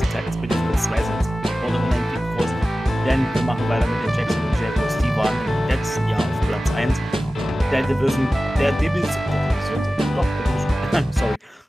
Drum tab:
CC |x---------------|----------------|----------------|----------------|
HH |--o-o-o-o-o-o-o-|o-o-o-o-o-o-o-o-|o-o-o-o-o-o-o-o-|o-o-o-o-o-o-o---|
SD |----o-------o---|----o-------o---|----o-------o---|----o-------o-o-|
FT |----------------|----------------|----------------|---------------o|
BD |o-----o-o-o-----|o-----o-o-o-----|o-----o-o-o-----|o-----o-o-o-----|

CC |----------------|----------------|
HH |o-o-o-o-o-o-o-o-|o-o-o-o-o-o-o-o-|
SD |----o-------o---|----o-------o---|
FT |----------------|----------------|
BD |o-----o-o-o-----|o-----o-o-o---o-|